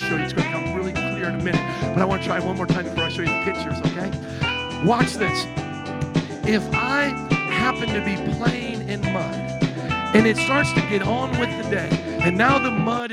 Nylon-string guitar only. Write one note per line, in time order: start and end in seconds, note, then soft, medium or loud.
0.08 0.53 C3 medium
0.08 0.53 G3 medium
0.08 0.52 B3 medium
0.08 0.52 E4 medium
0.53 0.93 C3 soft
0.53 0.94 G3 medium
0.53 0.95 B3 medium
0.53 0.95 E4 medium
0.94 1.22 C3 medium
0.94 1.23 G3 medium
0.94 1.24 B3 medium
0.94 1.25 E4 medium
1.23 1.68 C3 medium
1.23 1.69 G3 medium
1.23 1.69 B3 medium
1.23 1.66 E4 medium
1.68 1.81 G3 soft
1.68 1.82 B3 soft
1.68 1.81 E4 medium
1.81 2.37 F3 medium
1.81 2.38 A3 medium
1.81 2.39 C4 medium
1.81 2.41 E4 medium
2.38 2.84 F3 medium
2.38 2.84 A3 medium
2.38 2.83 C4 medium
2.38 2.82 E4 medium
2.83 3.24 F3 soft
2.83 3.25 A3 soft
2.83 3.25 C4 medium
2.83 3.25 E4 medium
3.25 3.52 F3 medium
3.25 3.54 A3 medium
3.25 3.55 C4 medium
3.25 3.56 E4 medium
3.54 3.99 F3 medium
3.54 4.00 A3 medium
3.54 3.99 C4 medium
3.54 3.97 E4 medium
3.98 4.41 A3 soft
3.98 4.42 C4 medium
3.98 4.41 E4 medium
4.40 4.68 E3 medium
4.40 4.69 B3 medium
4.40 4.71 D4 medium
4.40 4.71 G4 medium
4.69 5.14 E3 medium
4.69 5.15 B3 medium
4.69 5.14 D4 medium
4.69 5.13 G4 medium
5.14 5.55 E3 medium
5.14 5.56 B3 medium
5.14 5.56 D4 medium
5.14 5.56 G4 medium
5.56 5.83 E3 medium
5.56 5.85 B3 medium
5.56 5.86 D4 medium
5.56 5.86 G4 medium
5.84 6.30 E3 medium
5.84 6.31 B3 medium
5.84 6.30 D4 medium
5.84 6.28 G4 medium
6.30 6.43 B3 soft
6.30 6.44 D4 soft
6.30 6.43 G4 medium
6.43 6.99 D3 medium
6.43 7.00 A3 medium
6.43 7.02 C4 medium
6.43 7.02 F#4 medium
7.00 7.45 D3 medium
7.00 7.46 A3 medium
7.00 7.45 C4 medium
7.00 7.44 F#4 medium
7.45 7.86 D3 medium
7.45 7.87 A3 medium
7.45 7.88 C4 medium
7.45 7.87 F#4 medium
7.87 8.14 D3 medium
7.87 8.16 A3 medium
7.87 8.17 C4 medium
7.87 8.17 F#4 medium
8.15 8.61 D3 medium
8.15 8.61 A3 medium
8.15 8.61 C4 medium
8.15 8.59 F#4 medium
8.60 9.03 A3 soft
8.60 9.04 C4 medium
8.60 9.03 F#4 medium
9.02 9.30 C3 medium
9.02 9.31 G3 medium
9.02 9.33 B3 medium
9.02 9.33 E4 medium
9.31 9.76 C3 medium
9.31 9.77 G3 medium
9.31 9.76 B3 medium
9.31 9.75 E4 medium
9.76 10.16 C3 medium
9.76 10.17 G3 medium
9.76 10.18 B3 medium
9.76 10.18 E4 medium
10.18 10.45 C3 medium
10.18 10.47 G3 medium
10.18 10.48 B3 medium
10.18 10.48 E4 medium
10.46 10.91 C3 medium
10.46 10.92 G3 medium
10.46 10.92 B3 medium
10.46 10.90 E4 medium
10.91 11.04 G3 soft
10.91 11.05 B3 soft
10.91 11.04 E4 medium
11.04 11.60 F3 medium
11.04 11.62 A3 medium
11.04 11.63 C4 medium
11.04 11.65 E4 medium
11.62 12.07 F3 medium
11.62 12.07 A3 medium
11.62 12.06 C4 medium
11.62 12.05 E4 medium
12.07 12.48 F3 medium
12.07 12.49 A3 medium
12.07 12.49 C4 medium
12.07 12.49 E4 medium
12.48 12.76 E3 medium
12.48 12.77 B3 medium
12.48 12.78 D4 medium
12.48 12.79 G4 medium
12.77 13.00 E3 medium
12.77 13.00 B3 medium
12.77 13.00 D4 medium
12.77 13.00 G4 medium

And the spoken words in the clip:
show you. It's going to come really clear in a minute, but I want to try one more time before I show you the pictures, okay? Watch this. If I happen to be playing in mud, and it starts to get on with the day. And now the mud